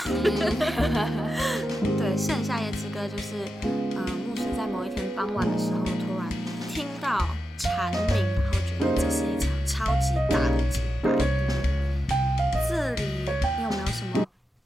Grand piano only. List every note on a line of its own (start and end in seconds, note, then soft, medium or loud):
0.05 1.84 D#2 soft
0.05 0.77 D#3 soft
0.05 1.84 C4 soft
0.10 1.85 G4 soft
0.79 1.82 D#3 soft
0.79 1.84 A#3 soft
0.79 1.85 F4 soft
1.17 1.49 D#5 soft
1.39 1.74 C5 soft
1.63 1.93 A#4 soft
1.82 3.61 G#2 medium
1.82 3.62 D#3 soft
1.82 3.63 C4 soft
1.86 3.64 G4 medium
3.62 5.41 C#3 soft
3.62 5.41 G#3 soft
3.62 4.35 B3 soft
3.62 4.39 F4 soft
4.37 5.41 B3 soft
4.37 5.41 C#4 soft
4.37 5.42 F4 soft
4.75 5.05 C#5 soft
4.98 5.31 B4 soft
5.20 5.51 G#4 soft
5.36 7.16 A#2 soft
5.36 7.18 F3 soft
5.43 7.20 G#3 soft
5.47 7.22 D#4 medium
7.65 7.92 F5 medium
7.94 8.08 D#5 medium
8.11 8.79 C#5 medium
8.80 9.37 C#3 medium
8.80 9.38 G3 medium
8.80 9.38 A#3 medium
8.80 9.38 D#4 medium
8.80 8.97 C5 medium
8.98 9.67 C#5 medium
9.88 10.15 F5 medium
10.16 10.30 D#5 medium
10.29 10.56 C#3 medium
10.29 10.56 G3 medium
10.29 10.56 A#3 medium
10.29 10.57 D#4 medium
10.29 11.01 C#5 medium
11.03 11.18 C#3 medium
11.03 11.18 G3 medium
11.03 11.18 A#3 medium
11.03 11.18 D#4 medium
11.03 11.20 C5 medium
11.20 11.89 C#5 medium
12.11 12.38 G5 medium
12.39 12.53 F5 medium
12.55 13.23 D#5 medium
13.28 13.42 C#5 medium
13.44 14.12 G5 medium
14.14 14.25 C3 medium
14.14 14.25 F#3 medium
14.14 14.25 G#3 medium
14.14 14.25 D#4 medium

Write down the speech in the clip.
嗯、对，《盛夏夜之歌》就是，嗯、呃，牧师在某一天傍晚的时候，突然听到蝉鸣，然后觉得这是一场超级大的敬拜。对，这里你有没有什么